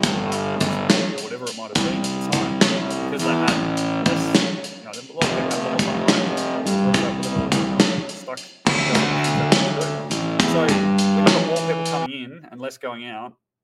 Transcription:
<<
  \new Staff \with { instrumentName = "Fingered electric bass" } { \clef bass \time 6/8 \key d \dorian \tempo 4. = 70 g,,4 g,,8 r4. | c,4 c,4. e,8 | a,,4 a,,8 r4. | f,,4 f,,4. g,8 |
c,4 c,8 r4. | d,8 d,2 a,,8 | e,8 g,4 e4. | }
  \new DrumStaff \with { instrumentName = "Drums" } \drummode { \time 6/8 <hh bd>8 hh8 <hh bd>8 <hh sn>8 hh8 hh8 | <hh bd>8 hh8 <hh bd>8 <hh sn>8 hh8 hh8 | <hh bd>8 hh8 <hh bd>8 <hh sn>8 hh8 hh8 | <hh bd>8 hh8 <hh bd>8 <hh sn>8 hh8 hh8 |
<hh bd>8 hh8 <hh bd>8 <hh sn>8 hh8 hh8 | <cymc bd>8 <hh bd>8 hh8 <hh sn>8 hh8 hh8 | <hh bd>8 <hh bd>8 hh8 <hh sn>8 hh8 hh8 | }
>>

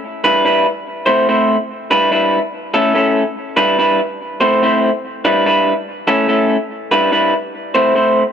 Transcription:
\new Staff \with { instrumentName = "Clean electric guitar" } { \time 4/4 \key a \dorian \tempo 4 = 144 r8 <g d' e' b'>8 <g d' e' b'>8 r4 <a c' e' c''>8 <a c' e' c''>8 r8 | r8 <g d' e' b'>8 <g d' e' b'>8 r4 <a cis' e' a'>8 <a cis' e' a'>8 r8 | r8 <g d' e' b'>8 <g d' e' b'>8 r4 <a c' e' c''>8 <a c' e' c''>8 r8 | r8 <g d' e' b'>8 <g d' e' b'>8 r4 <a cis' e' a'>8 <a cis' e' a'>8 r8 |
r8 <g d' e' b'>8 <g d' e' b'>8 r4 <a c' e' c''>8 <a c' e' c''>8 r8 | }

